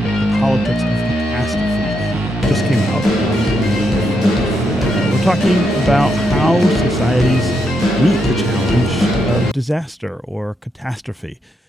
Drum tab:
HH |----------------|o-o-o-o-o-o-o-o-|o-o-o-o-o-o-o-o-|o-o-o-o-o-o-o-o-|
SD |----------------|----o-------o---|----o-------o---|----o-------o--o|
BD |----------------|o------o--o--o--|o------o--o--o--|o------o--o--o--|